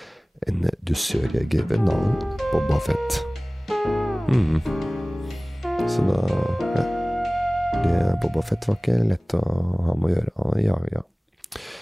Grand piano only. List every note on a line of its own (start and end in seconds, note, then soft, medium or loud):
1.90 2.19 F3 soft
1.90 2.20 A#3 soft
1.90 2.20 D#4 soft
1.90 2.20 G#4 medium
3.85 4.14 F3 medium
3.85 4.14 A#3 medium
3.85 4.14 D#4 medium
3.85 4.15 G#4 medium
4.65 5.27 D#3 medium
4.65 5.27 G#3 medium
4.65 5.28 C#4 medium
4.65 5.28 G4 medium
5.78 6.08 F3 medium
5.78 6.08 A#3 medium
5.78 6.08 D#4 medium
5.78 6.09 G#4 medium
6.59 7.21 F3 medium
6.59 7.21 A#3 medium
6.59 7.22 D#4 medium
6.59 7.22 A#4 medium
7.72 8.02 D#3 medium
7.72 8.02 G#3 soft
7.72 8.03 C#4 soft
7.72 8.03 G4 medium
9.18 9.48 F3 medium
9.18 9.48 A#3 medium
9.18 9.48 D#4 soft
9.18 9.48 G#4 medium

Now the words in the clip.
en dusørjeger ved navn Boba Fett. Mm. Så da Ja. Det Boba Fett var ikke lett å ha med å gjøre. Ja, ja.